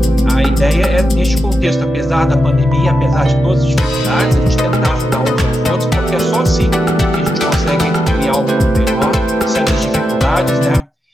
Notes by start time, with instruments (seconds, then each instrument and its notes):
Already playing: sub bass A1, analog synth pad C3 C4 G4, tine electric piano A3 E4 G4 B4 C5
0.03 low conga, shaker
0.18 high conga, shaker
0.30 shaker
0.44 cross-stick, high conga, shaker
0.57 low conga, shaker
0.71 shaker
0.84 cross-stick, high conga, shaker
0.98 high conga, shaker
1.10 high conga, shaker
1.25 shaker
1.37 high conga, low conga, shaker
1.52 shaker
1.63 analog synth pad C2 D3 E4, tine electric piano C3 C4 E4 B4 D5
2.72 tine electric piano B5
2.86 tine electric piano A5
3.13 tine electric piano G5
3.24 tine electric piano C3 C4 E4 A#4 D5, analog synth pad A#3
3.78 analog synth pad B2 A3 B3 D#4, tine electric piano B2 B3 D#4 A4 C5, synth pluck A4 B4 C5 D#5, kick, crash, low conga, shaker
3.93 shaker
4.05 high conga, shaker
4.19 tine electric piano B2 B3 D#4 A4 D#5, shaker
4.31 kick, low conga, shaker
4.46 kick, high conga, shaker
4.58 synth pluck A4 B4 C5 D#5, shaker
4.73 cross-stick, high conga, shaker
4.85 tine electric piano B2 B3 D#4 A4 B4, synth pluck A4 B4 C5 D#5, kick, low conga, shaker
5.00 shaker
5.12 cross-stick, high conga, shaker
5.26 synth pluck A4 B4 C5 D#5, high conga, shaker
5.39 kick, clap, high conga, shaker
5.53 shaker
5.65 synth pluck A4 B4 C5 D#5, high conga, low conga, shaker
5.80 shaker
5.92 analog synth pad E3 G3 D4 F#5, tine electric piano E3 B3 F#4 G4 A4 D5, synth pluck G4 A4 D5 E5 F#5, kick, low conga, shaker
6.08 shaker
6.19 tine electric piano E3 B3 F#4 G4 A4 A#4, high conga, shaker
6.27 tine electric piano B4
6.34 shaker
6.46 kick, low conga, shaker
6.61 kick, high conga, shaker
6.72 tine electric piano E3 B3 F#4 G4 A4 D5, synth pluck G4 A4 D5 E5 F#5, shaker
6.87 cross-stick, high conga, shaker
6.99 synth pluck G4 A4 D5 E5 F#5, kick, low conga, shaker
7.14 cross-stick, shaker
7.26 cross-stick, high conga, shaker
7.41 synth pluck G4 A4 D5 E5 F#5, snare, high conga, shaker
7.53 tine electric piano G5, kick, clap, high conga, shaker
7.67 tine electric piano B5, cross-stick, snare, shaker
7.80 synth pluck G4 A4 D5 E5 F#5, snare, high conga, low conga, shaker
7.94 tine electric piano A5, cross-stick, shaker
8.06 tine electric piano A3 E4 G4 B4 C5, analog synth pad A3 C4 G4 A4, synth pluck A4 B4 C5 G5, kick, low conga, shaker
8.22 shaker
8.33 high conga, shaker
8.48 tine electric piano A3 E4 G4 B4 C5, shaker
8.60 kick, low conga, shaker
8.75 kick, high conga, shaker
8.87 synth pluck A4 B4 C5 G5, shaker
9.02 cross-stick, high conga, shaker
9.13 tine electric piano A3 E4 G4 B4 C5, synth pluck A4 B4 C5 G5, kick, low conga, shaker
9.28 shaker
9.41 cross-stick, high conga, shaker
9.55 synth pluck A4 B4 C5 G5, high conga, shaker
9.67 tine electric piano E5, kick, clap, high conga, shaker
9.82 tine electric piano D5, shaker
9.94 synth pluck A4 B4 C5 G5, tine electric piano C5, high conga, low conga, shaker
10.09 tine electric piano B4, shaker
10.21 tine electric piano C3 C4 E4 B4 D5, analog synth pad E3 D4, synth pluck B4 C5 D5 E5, kick, low conga, shaker
10.36 shaker
10.47 tine electric piano C3 C4 E4 B4 D5, high conga, shaker
10.63 shaker
10.74 kick, low conga, shaker